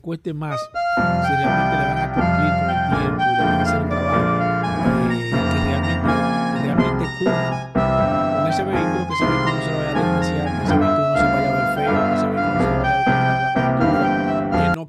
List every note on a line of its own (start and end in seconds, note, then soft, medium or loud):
0.51 0.61 D#5 medium
0.75 1.24 F5 medium
0.97 1.18 F2 medium
0.97 1.18 C3 soft
0.97 1.18 F3 medium
0.97 1.18 G3 soft
0.97 1.18 F4 medium
1.24 1.92 G5 medium
1.44 2.15 C2 medium
1.44 2.16 C2 medium
1.44 2.15 C3 medium
1.44 2.15 F3 soft
1.44 2.16 G3 medium
1.44 2.16 F4 medium
1.96 2.03 G5 medium
2.12 2.19 G5 soft
2.17 2.88 F2 medium
2.17 2.87 C3 medium
2.17 2.88 F3 medium
2.17 2.89 G3 soft
2.17 2.89 F4 medium
2.17 2.70 F5 medium
2.68 2.93 G5 medium
2.91 3.12 A#1 medium
2.91 3.12 A#2 medium
2.91 3.12 D3 medium
2.91 3.12 G#3 soft
2.91 3.12 A#3 soft
2.91 3.12 F4 medium
2.91 3.04 G#5 medium
3.19 3.63 G5 medium
3.38 4.09 F1 medium
3.38 4.10 F1 medium
3.38 4.10 F2 medium
3.38 4.09 D3 medium
3.38 4.09 G#3 soft
3.38 4.10 A#3 medium
3.38 4.11 F4 medium
3.65 3.76 F5 medium
3.90 4.40 D5 medium
4.12 4.82 A#1 medium
4.12 4.65 A#1 medium
4.12 4.82 A#2 medium
4.12 4.81 D3 medium
4.12 4.81 G#3 medium
4.12 4.82 A#3 medium
4.12 4.83 F4 medium
4.40 4.61 F5 medium
4.63 4.73 G1 soft
4.63 5.07 G#5 medium
4.73 4.79 G#1 soft
4.79 4.84 A1 medium
4.79 4.86 A1 medium
4.84 5.05 A#1 medium
4.84 5.05 A#2 medium
4.84 5.05 C#3 medium
4.84 5.05 A#3 medium
4.84 5.05 C4 soft
4.84 5.05 F4 medium
5.10 5.78 A#5 medium
5.31 6.01 F1 medium
5.31 6.02 F1 medium
5.31 6.02 F2 medium
5.31 6.01 C#3 medium
5.31 6.02 A#3 medium
5.31 6.03 C4 soft
5.31 6.03 F4 medium
5.83 5.94 A#5 medium
6.03 6.64 A#1 medium
6.03 6.59 A#1 medium
6.03 6.73 A#2 medium
6.03 6.73 C#3 medium
6.03 6.73 A#3 medium
6.03 6.74 C4 medium
6.07 6.75 F4 medium
6.07 6.52 G#5 medium
6.55 6.66 A#5 medium
6.60 6.64 A1 soft
6.60 6.66 A1 soft
6.65 6.70 A#1 soft
6.65 6.72 A#1 soft
6.71 6.77 B1 medium
6.71 6.78 B1 medium
6.78 6.98 C2 medium
6.78 6.98 C3 medium
6.78 6.98 F3 medium
6.78 6.98 G#3 soft
6.78 6.98 C4 medium
6.78 6.98 G#4 medium
6.78 6.89 C6 medium
7.03 7.48 A#5 medium
7.26 7.47 C2 medium
7.26 7.47 C3 medium
7.26 7.46 F3 medium
7.26 7.47 G#3 soft
7.26 7.46 C4 soft
7.26 7.47 G#4 medium
7.51 7.62 G#5 medium
7.75 7.96 C2 medium
7.75 7.96 C3 medium
7.75 7.96 E3 soft
7.75 7.96 G3 soft
7.75 7.96 C4 soft
7.75 7.96 G4 medium
7.75 8.46 E5 medium
7.97 8.70 G1 medium
7.97 8.70 G2 medium
7.97 8.69 E3 medium
7.97 8.70 G3 medium
7.97 8.70 C4 soft
8.01 8.71 G4 medium
8.50 8.61 G5 medium
8.73 8.94 F2 medium
8.73 8.94 D#3 soft
8.73 8.94 F3 medium
8.73 8.94 G#3 soft
8.73 8.94 C4 soft
8.73 8.94 F4 medium
8.73 9.09 G#5 medium
9.10 9.48 C6 medium
9.19 9.92 C2 medium
9.19 9.92 C3 medium
9.19 9.91 D#3 soft
9.19 9.92 G#3 soft
9.19 9.92 C4 soft
9.23 9.93 F4 medium
9.46 9.92 A#5 medium
9.94 10.50 F2 medium
9.94 10.57 F2 medium
9.94 10.64 D#3 medium
9.94 10.65 F3 medium
9.94 10.65 G#3 medium
9.94 10.65 C4 soft
9.94 10.66 F4 medium
9.94 10.18 G#5 medium
10.21 10.44 A#5 medium
10.46 10.68 G#5 medium
10.50 10.56 E1 soft
10.50 10.57 E2 soft
10.57 10.62 F1 soft
10.57 10.64 F2 soft
10.63 10.67 F#1 medium
10.63 10.70 F#2 medium
10.68 10.89 G1 medium
10.68 10.89 G2 medium
10.68 10.89 D3 medium
10.68 10.89 G3 soft
10.68 10.89 B3 soft
10.68 10.89 F4 medium
10.68 10.75 G5 medium
10.81 11.15 E5 medium
11.15 11.85 D2 medium
11.15 11.86 D2 medium
11.15 11.84 D3 medium
11.15 11.85 G3 soft
11.15 11.86 B3 soft
11.15 11.86 F4 medium
11.15 11.72 F5 medium
11.76 11.86 G5 medium
11.86 12.42 G1 medium
11.86 12.57 G1 medium
11.86 12.57 G2 medium
11.86 12.56 D3 medium
11.86 12.56 G3 medium
11.86 12.57 B3 medium
11.86 11.95 F5 medium
11.91 12.58 F4 medium
11.91 12.04 E5 medium
12.04 12.13 F5 medium
12.12 12.23 E5 medium
12.37 12.81 F5 medium
12.42 12.47 A1 soft
12.42 12.49 A1 soft
12.47 12.53 A#1 soft
12.47 12.54 A#1 soft
12.53 12.59 B1 medium
12.53 12.61 B1 medium
12.59 12.80 C2 medium
12.59 12.80 C3 medium
12.59 12.80 F3 medium
12.59 12.80 G#3 medium
12.59 12.80 C4 medium
12.59 12.80 G#4 medium
12.83 13.54 G5 medium
13.06 13.28 C2 medium
13.06 13.28 C3 medium
13.06 13.28 F3 medium
13.06 13.28 G#3 medium
13.06 13.28 C4 medium
13.06 13.28 G#4 medium
13.55 13.77 C2 medium
13.55 13.77 C3 medium
13.55 13.77 E3 medium
13.55 13.77 A#3 medium
13.55 13.77 C4 soft
13.55 13.77 G4 medium
13.55 13.67 G5 medium
13.79 14.50 G1 medium
13.79 14.50 G2 medium
13.79 14.49 E3 medium
13.79 14.50 A#3 medium
13.79 14.50 C4 medium
13.79 14.03 F5 medium
13.83 14.51 G4 medium
14.03 14.29 G5 medium
14.27 14.39 E5 medium
14.52 14.74 F2 medium
14.52 14.74 F3 medium
14.52 14.74 G#3 soft
14.52 14.74 C4 soft
14.52 14.74 G#4 medium
14.52 14.74 F5 medium